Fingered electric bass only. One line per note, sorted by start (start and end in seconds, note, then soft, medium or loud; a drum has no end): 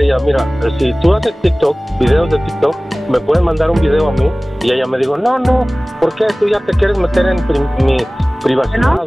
0.00 1.00 C#2 medium
1.05 1.20 D2 medium
1.89 2.05 F#1 medium
2.08 2.43 G1 loud
3.16 muted fingered electric bass stroke soft
3.35 4.57 G1 medium
5.45 5.81 B1 loud
6.54 muted fingered electric bass stroke medium
6.73 7.76 A1 medium
7.80 7.96 B1 loud
8.65 8.81 G1 medium
8.83 8.97 A1 loud